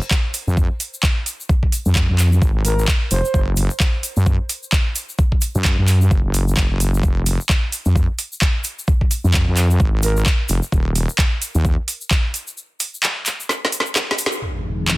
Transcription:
0.02 shaker
0.11 kick, clap, shaker
0.34 open hi-hat, shaker
0.47 wobble bass F2, shaker
0.57 kick, shaker
0.80 open hi-hat, shaker
0.94 shaker
1.03 kick, clap, shaker
1.26 open hi-hat, shaker
1.40 shaker
1.49 kick, shaker
1.63 kick
1.72 open hi-hat, shaker
1.86 wobble bass F2, shaker
1.95 kick, clap, shaker
2.09 wobble bass F2
2.19 clap, open hi-hat, shaker
2.32 shaker
2.42 wobble bass G#1, kick, shaker
2.65 soft synth lead A#4, open hi-hat, shaker
2.79 shaker
2.88 kick, clap, shaker
3.11 wobble bass F1, soft synth lead C5, open hi-hat, shaker
3.25 shaker
3.34 wobble bass F#1, kick, shaker
3.56 open hi-hat, shaker
3.70 shaker
3.80 kick, clap, shaker
4.03 open hi-hat, shaker
4.16 wobble bass F#2, shaker
4.26 kick, shaker
4.49 open hi-hat, shaker
4.63 shaker
4.72 kick, clap, shaker
4.96 open hi-hat, shaker
5.09 shaker
5.18 kick, shaker
5.32 kick
5.41 open hi-hat, shaker
5.55 wobble bass F#2, shaker
5.64 kick, clap, shaker
5.78 wobble bass F#2
5.88 clap, open hi-hat, shaker
6.01 shaker
6.11 wobble bass F#1, kick, shaker
6.24 wobble bass F#1
6.34 open hi-hat, shaker
6.48 shaker
6.56 wobble bass F#1, kick, clap, shaker
6.71 wobble bass F#1
6.80 open hi-hat, shaker
6.94 shaker
7.03 wobble bass F1, kick, shaker
7.26 open hi-hat, shaker
7.40 shaker
7.49 kick, clap, shaker
7.72 open hi-hat, shaker
7.85 wobble bass F2, shaker
7.96 kick, shaker
8.19 open hi-hat, shaker
8.32 shaker
8.41 kick, clap, shaker
8.64 open hi-hat, shaker
8.79 shaker
8.87 kick, shaker
9.01 kick
9.11 open hi-hat, shaker
9.24 wobble bass F2, shaker
9.34 kick, clap, shaker
9.47 wobble bass F2
9.57 clap, open hi-hat, shaker
9.70 shaker
9.80 wobble bass G#1, kick, shaker
10.03 soft synth lead A#4, open hi-hat, shaker
10.17 shaker
10.26 kick, clap, shaker
10.49 wobble bass F1, open hi-hat, shaker
10.62 shaker
10.72 wobble bass D#1, kick, shaker
10.95 open hi-hat, shaker
11.09 shaker
11.19 kick, clap, shaker
11.42 open hi-hat, shaker
11.55 wobble bass D#2, shaker
11.65 kick, shaker
11.88 open hi-hat, shaker
12.01 shaker
12.11 kick, clap, shaker
12.34 open hi-hat, shaker
12.47 shaker
12.57 shaker
12.80 open hi-hat, shaker
12.94 shaker
13.03 clap, shaker
13.26 clap, open hi-hat, shaker
13.40 shaker
13.49 snare, shaker
13.65 snare
13.72 open hi-hat, shaker
13.80 snare
13.86 shaker
13.96 snare, clap, shaker
14.11 snare
14.18 open hi-hat, shaker
14.26 snare
14.32 shaker
14.42 analog synth pad F3 C4 D#4 G#4, impact
14.88 clap

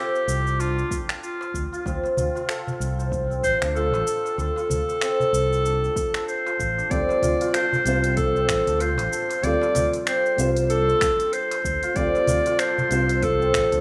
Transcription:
Already playing: santur C4 D4 F4 A4 C5, clarinet G4
0.15 shaker
0.28 fretless electric bass C2, shaker
0.47 shaker
0.60 santur D4, clarinet F4, shaker
0.79 shaker
0.91 kick, shaker
1.09 finger snap, shaker
1.23 clarinet F4, shaker
1.41 darbuka tek, shaker
1.54 fretless electric bass D2, kick, shaker
1.72 santur F4, shaker
1.86 fretless electric bass D2, santur C4, kick, darbuka ka, shaker
2.04 darbuka tek, shaker
2.17 fretless electric bass D2, santur F4, darbuka dum, shaker
2.35 santur F4, darbuka ka, shaker
2.48 santur A4, finger snap, shaker
2.67 darbuka dum, shaker
2.80 fretless electric bass C2, shaker
2.99 santur C5, shaker
3.12 kick, shaker
3.30 santur C4, shaker
3.43 fretless electric bass A1, clarinet C5, kick, darbuka ka, shaker
3.62 fretless electric bass D2, santur D4, finger snap, shaker
3.75 santur F4, clarinet A4, shaker
3.93 fretless electric bass A1, darbuka tek, shaker
4.06 santur A4, shaker
4.25 darbuka ka, shaker
4.38 fretless electric bass D2, clarinet A4, darbuka ka, shaker
4.56 santur F4, darbuka tek, shaker
4.70 fretless electric bass D2, darbuka dum, shaker
4.89 darbuka ka, shaker
5.01 santur C4, finger snap, shaker
5.20 darbuka dum, shaker
5.33 fretless electric bass C2, shaker
5.53 shaker
5.65 santur D4, shaker
5.84 shaker
5.96 kick, shaker
6.14 santur A4, finger snap, darbuka tek, shaker
6.28 clarinet C5, shaker
6.46 santur F4, darbuka tek, shaker
6.59 fretless electric bass A1, kick, shaker
6.78 santur D4, shaker
6.89 fretless electric bass D2, felt piano G3 C4 F4 A4, santur C4, clarinet D5, kick, closed hi-hat, darbuka ka, shaker
7.09 darbuka tek, shaker
7.22 fretless electric bass D2, santur F4, closed hi-hat, darbuka dum, shaker
7.40 santur F4, closed hi-hat, darbuka ka, shaker
7.54 santur A4, clarinet C5, finger snap, closed hi-hat, shaker
7.73 darbuka dum, shaker
7.84 fretless electric bass C2, felt piano G3 C4 F4, closed hi-hat, shaker
7.88 felt piano C5
8.04 santur C5, closed hi-hat, shaker
8.17 clarinet A4, kick, closed hi-hat, shaker
8.35 santur C4, shaker
8.49 fretless electric bass A1, finger snap, kick, closed hi-hat, darbuka ka, shaker
8.67 fretless electric bass D2, santur D4, closed hi-hat, shaker
8.80 santur F4, clarinet C5, closed hi-hat, shaker
8.98 fretless electric bass A1, closed hi-hat, darbuka tek, shaker
9.12 santur A4, shaker
9.30 closed hi-hat, darbuka ka, shaker
9.42 fretless electric bass D2, felt piano G3 C4 F4 A4, clarinet D5, closed hi-hat, darbuka ka, shaker
9.61 santur F4, darbuka tek, shaker
9.75 fretless electric bass D2, closed hi-hat, darbuka dum, shaker
9.94 closed hi-hat, darbuka ka, shaker
10.06 santur C4, clarinet C5, finger snap, closed hi-hat, shaker
10.26 shaker
10.36 fretless electric bass C2, felt piano G3 C4 F4, closed hi-hat, shaker
10.40 felt piano C5
10.57 closed hi-hat, shaker
10.70 santur D4, clarinet A4, closed hi-hat, shaker
10.89 shaker
11.01 finger snap, kick, closed hi-hat, shaker
11.20 closed hi-hat, shaker
11.33 clarinet C5, closed hi-hat, shaker
11.51 closed hi-hat, darbuka tek, shaker
11.64 fretless electric bass D2, kick, shaker
11.83 santur F4, closed hi-hat, shaker
11.94 fretless electric bass D2, felt piano G3 C4 F4 A4, santur C4, clarinet D5, kick, closed hi-hat, darbuka ka, shaker
12.15 darbuka tek, shaker
12.27 fretless electric bass D2, santur F4, closed hi-hat, darbuka dum, shaker
12.46 santur F4, closed hi-hat, darbuka ka, shaker
12.59 santur A4, clarinet C5, finger snap, closed hi-hat, shaker
12.78 darbuka dum, shaker
12.88 fretless electric bass C2, felt piano G3 C4 F4, closed hi-hat, shaker
12.93 felt piano C5
13.09 santur C5, closed hi-hat, shaker
13.22 clarinet A4, kick, closed hi-hat, shaker
13.40 santur C4, shaker
13.53 fretless electric bass A1, finger snap, kick, closed hi-hat, darbuka ka, shaker
13.72 fretless electric bass D2, santur D4, closed hi-hat, shaker

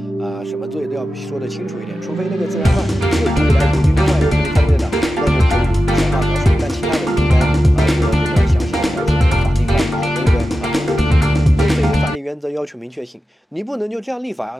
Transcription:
Already playing: ambient pad A#2 G3 A3 D4 G4, riser
2.65 fingered electric bass G1, ambient pad D3 G3 A#3 F4, distorted electric guitar G3, synth stab A#3 G4 A4 F5, kick, closed hi-hat, crash, sub drop
2.79 snare, closed hi-hat
2.89 snare, closed hi-hat
3.02 distorted electric guitar A#3, synth stab A#3 G4 A4 F5, closed hi-hat
3.13 snare, clap, closed hi-hat
3.26 synth stab A#3 G4 A4 F5, snare, closed hi-hat
3.37 fingered electric bass D2, distorted electric guitar D4, closed hi-hat
3.50 distorted electric guitar C4, kick, closed hi-hat
3.60 synth stab A#3 G4 A4 F5, distorted electric guitar D4, closed hi-hat
3.73 snare, closed hi-hat
3.84 kick, closed hi-hat
3.97 distorted electric guitar G3, synth stab A#3 G4 A4 F5, snare, closed hi-hat
4.08 snare, clap, closed hi-hat
4.21 synth stab A#3 G4 A4 F5, snare, closed hi-hat
4.31 fingered electric bass D2, distorted electric guitar D4, closed hi-hat
4.45 distorted electric guitar D4, closed hi-hat
4.55 fingered electric bass G1, distorted electric guitar G3, synth stab A#3 G4 A4 F5, kick, closed hi-hat
4.69 kick, closed hi-hat
4.79 snare, closed hi-hat
4.93 distorted electric guitar A#3, synth stab A#3 G4 A4 F5, snare, closed hi-hat
5.03 snare, clap, closed hi-hat
5.17 synth stab A#3 G4 A4 F5, closed hi-hat
5.27 fingered electric bass D2, distorted electric guitar D4, closed hi-hat
5.40 distorted electric guitar C4, kick, closed hi-hat
5.51 fingered electric bass F1, synth stab A#3 G4 A4 F5, distorted electric guitar D4, closed hi-hat
5.64 closed hi-hat
5.74 fingered electric bass G1, closed hi-hat
5.88 distorted electric guitar G3, synth stab A#3 G4 A4 F5, closed hi-hat
5.98 snare, clap, closed hi-hat
6.12 synth stab A#3 G4 A4 F5, closed hi-hat
6.22 distorted electric guitar D4, closed hi-hat
6.36 distorted electric guitar D4, closed hi-hat
6.46 fingered electric bass G1, distorted electric guitar G3, synth stab A#3 G4 A4 F5, kick, closed hi-hat
6.59 snare, closed hi-hat
6.70 snare, closed hi-hat
6.83 synth stab A#3 G4 A4 F5, distorted electric guitar A#3, closed hi-hat
6.93 snare, clap, closed hi-hat
7.07 synth stab A#3 G4 A4 F5, snare, closed hi-hat
7.17 fingered electric bass D2, distorted electric guitar D4, closed hi-hat
7.31 distorted electric guitar C4, kick, closed hi-hat
7.41 synth stab A#3 G4 A4 F5, distorted electric guitar D4, closed hi-hat
7.54 snare, closed hi-hat
7.65 kick, closed hi-hat
7.78 distorted electric guitar G3, synth stab A#3 G4 A4 F5, snare, closed hi-hat
7.89 snare, clap, closed hi-hat
8.02 synth stab A#3 G4 A4 F5, snare, closed hi-hat
8.12 fingered electric bass D2, distorted electric guitar D4, closed hi-hat
8.26 distorted electric guitar D4, closed hi-hat
8.36 fingered electric bass G1, distorted electric guitar G3, synth stab A#3 G4 A4 F5, kick, closed hi-hat
8.50 kick, closed hi-hat
8.60 snare, closed hi-hat
8.73 synth stab A#3 G4 A4 F5, distorted electric guitar A#3, snare, closed hi-hat
8.84 snare, clap, closed hi-hat
8.97 synth stab A#3 G4 A4 F5, closed hi-hat
9.08 fingered electric bass D2, distorted electric guitar D4, closed hi-hat
9.21 distorted electric guitar C4, kick, closed hi-hat
9.31 fingered electric bass F1, synth stab A#3 G4 A4 F5, distorted electric guitar D4, closed hi-hat
9.45 closed hi-hat
9.56 fingered electric bass G1, closed hi-hat
9.68 fingered electric bass F1, distorted electric guitar G3, synth stab A#3 G4 A4 F5, closed hi-hat
9.79 snare, clap, closed hi-hat
9.92 synth stab A#3 G4 A4 F5, closed hi-hat
10.03 distorted electric guitar D4, closed hi-hat
10.16 distorted electric guitar D4, closed hi-hat
10.27 fingered electric bass G1, distorted electric guitar G3, synth stab A#3 G4 A4 F5, ambient pad A4, kick, closed hi-hat
10.40 snare, closed hi-hat
10.51 snare, closed hi-hat
10.64 synth stab A#3 G4 A4 F5, distorted electric guitar A#3, closed hi-hat
10.74 snare, clap, closed hi-hat
10.88 synth stab A#3 G4 A4 F5, snare, closed hi-hat
10.98 fingered electric bass D2, distorted electric guitar D4, closed hi-hat
11.12 distorted electric guitar C4, kick, closed hi-hat
11.22 synth stab A#3 G4 A4 F5, distorted electric guitar D4, closed hi-hat
11.35 snare, closed hi-hat
11.46 kick, closed hi-hat
11.59 distorted electric guitar G3, synth stab A#3 G4 A4 F5, snare, closed hi-hat
11.70 snare, clap, closed hi-hat
11.83 synth stab A#3 G4 A4 F5, snare, closed hi-hat
11.94 fingered electric bass D2, distorted electric guitar D4, closed hi-hat
12.07 distorted electric guitar D4, closed hi-hat

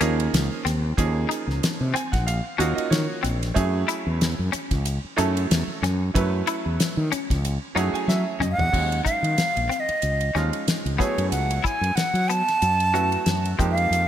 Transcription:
0.00 fretless electric bass D#2, grand piano F3 A#3 C#4 D#4 G#4, clean electric guitar C#4, hi-hat pedal, ride
0.20 ride
0.34 fretless electric bass C#2, snare, hi-hat pedal, ride
0.65 fretless electric bass D#2, clean electric guitar C4, snare, hi-hat pedal, ride
0.97 fretless electric bass D#2, grand piano F3 A#3 C#4 D#4 G#4, kick, hi-hat pedal, ride
1.29 clean electric guitar D#4, hi-hat pedal, ride
1.47 fretless electric bass C#2, snare
1.63 snare, hi-hat pedal, ride
1.81 fretless electric bass C3
1.94 clean electric guitar C4, grand piano G#5, muted fretless electric bass stroke, hi-hat pedal, ride
2.12 fretless electric bass A#1, grand piano F#5, kick, snare, ride
2.27 grand piano F5, hi-hat pedal, ride
2.58 fretless electric bass D#2, grand piano A#3 C#4 D#4 F4 F#4, clean electric guitar C#4, hi-hat pedal, ride
2.75 grand piano D#5, ride
2.90 fretless electric bass D#3, grand piano C#5, snare, hi-hat pedal, ride
3.23 fretless electric bass A#1, clean electric guitar C4, hi-hat pedal, ride
3.43 snare, ride
3.54 fretless electric bass F#2, grand piano F#3 A3 C#4 E4 G#4, kick, hi-hat pedal, ride
3.88 clean electric guitar E4, hi-hat pedal, ride
4.07 fretless electric bass E2
4.21 snare, hi-hat pedal, ride
4.39 fretless electric bass F#2
4.52 clean electric guitar C#4, muted fretless electric bass stroke, hi-hat pedal, ride
4.71 fretless electric bass C#2, kick, snare, ride
4.85 hi-hat pedal, ride
5.05 muted fretless electric bass stroke
5.17 fretless electric bass F#2, grand piano F#3 A3 C#4 E4 A4, clean electric guitar D#4, hi-hat pedal, ride
5.37 ride
5.51 fretless electric bass E2, snare, hi-hat pedal, ride
5.67 muted fretless electric bass stroke
5.82 fretless electric bass F#2, clean electric guitar C#4, snare, hi-hat pedal, ride
6.14 fretless electric bass F#2, grand piano F#3 A3 C#4 E4 B4, kick, hi-hat pedal, ride
6.47 clean electric guitar E4, hi-hat pedal, ride
6.66 fretless electric bass E2
6.80 snare, hi-hat pedal, ride
6.97 fretless electric bass D#3
7.12 clean electric guitar C#4, muted fretless electric bass stroke, hi-hat pedal, ride
7.30 fretless electric bass C#2, kick, snare, ride
7.45 hi-hat pedal, ride
7.75 fretless electric bass F#2, grand piano F#3 A3 C#4 E4 G#4 F#5, clean electric guitar D#4, hi-hat pedal, ride
7.93 grand piano G#5, muted fretless electric bass stroke, ride
8.08 fretless electric bass F#3, grand piano E5, snare, hi-hat pedal
8.40 fretless electric bass F#2, clean electric guitar C#4, grand piano D#5, hi-hat pedal, mid tom
8.52 flute F#5
8.58 fretless electric bass E2, floor tom
8.72 fretless electric bass D#2, grand piano F#3 G#3 C#4 D#4 F#4, kick, crash
8.92 ride
9.05 clean electric guitar D#4, flute F5, kick, hi-hat pedal
9.23 fretless electric bass D#3, ride
9.38 muted fretless electric bass stroke, snare, hi-hat pedal, ride
9.57 fretless electric bass A#1, ride
9.69 clean electric guitar C4, hi-hat pedal
9.80 flute D#5
9.89 muted fretless electric bass stroke, ride
10.02 fretless electric bass C#2, hi-hat pedal, ride
10.21 ride
10.35 fretless electric bass D#2, grand piano F3 G#3 C#4 D#4 F4, clean electric guitar C#4, snare, hi-hat pedal
10.53 ride
10.67 muted fretless electric bass stroke, snare, hi-hat pedal, ride
10.86 fretless electric bass C#2, ride
10.98 grand piano F#3 A3 B3 E4 G#4, clean electric guitar B3, flute C#5, muted fretless electric bass stroke, kick, hi-hat pedal
11.18 fretless electric bass F#2, ride
11.31 fretless electric bass C#2, flute F#5, hi-hat pedal, ride
11.51 ride
11.64 clean electric guitar E4, flute G#5, kick, hi-hat pedal
11.81 fretless electric bass F#2, ride
11.95 flute F#5, muted fretless electric bass stroke, snare, hi-hat pedal, ride
12.14 fretless electric bass F#3, ride
12.28 clean electric guitar B3, flute A5, hi-hat pedal
12.48 snare, ride
12.62 fretless electric bass F#2, hi-hat pedal, ride
12.80 ride
12.94 grand piano F#3 A3 B3 E4 F#4, clean electric guitar C#4, hi-hat pedal
13.12 ride
13.26 fretless electric bass F#2, snare, hi-hat pedal, ride
13.45 ride
13.58 fretless electric bass F2, grand piano F3 G#3 A#3 D#4 G4, clean electric guitar C4, kick, hi-hat pedal
13.71 flute F5
13.77 ride
13.91 fretless electric bass F2, hi-hat pedal, ride

